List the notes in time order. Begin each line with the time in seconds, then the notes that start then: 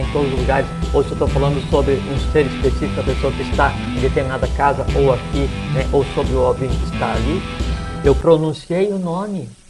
Already playing: A1 A2 G4 B4 E5
0.13 E1 E2
0.35 E1 E2 G4 B4 E5, kick, snare, crash
0.47 E1 E2
0.82 kick, snare, open hi-hat
1.04 muted fingered electric bass stroke, muted distorted electric guitar stroke
1.15 E1 E2
1.27 D2 D3, kick, snare, open hi-hat
1.48 E1 E2
1.59 E1 E2
1.71 E1 E2, kick, snare, open hi-hat
1.81 G1 G2
2.05 D2 D3
2.16 E1 E2, kick, snare, open hi-hat
2.39 E1 E2
2.62 E1 E2, kick, snare, open hi-hat
2.83 G1 G2
3.06 A#1 A#2, kick, snare, open hi-hat
3.29 E1 E2 A5
3.52 G1 G2 G5, kick, snare, open hi-hat
3.74 A1 A2
3.86 B1 B2
3.96 E1 E2 G4 B4 E5, kick, snare, crash
4.07 E1 E2
4.43 kick, snare, open hi-hat
4.65 muted distorted electric guitar stroke, muted fingered electric bass stroke
4.76 E1 E2
4.88 D2 D3, kick, snare, open hi-hat
5.10 E1 E2
5.21 E1 E2
5.33 E1 E2, kick, snare, open hi-hat
5.44 G1 G2
5.66 D2 D3
5.77 E1 E2, kick, snare, open hi-hat
6.00 E1 E2
6.23 E1 E2, kick, snare, open hi-hat
6.57 muted distorted electric guitar stroke, muted fingered electric bass stroke
6.69 muted distorted electric guitar stroke, muted fingered electric bass stroke, kick, snare, open hi-hat
6.81 muted distorted electric guitar stroke, muted fingered electric bass stroke
6.92 A1 A2
7.14 kick, snare, open hi-hat
7.36 E1 E2
7.60 E1 E2 G4 B4 E5, kick, snare, crash
7.71 E1 E2
8.05 kick, snare, open hi-hat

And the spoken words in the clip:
em todos os lugares, ou se eu estou falando sobre um ser específico, a pessoa que está em determinada casa ou aqui, né, ou sobre o ovinho que está ali, eu pronunciei o nome,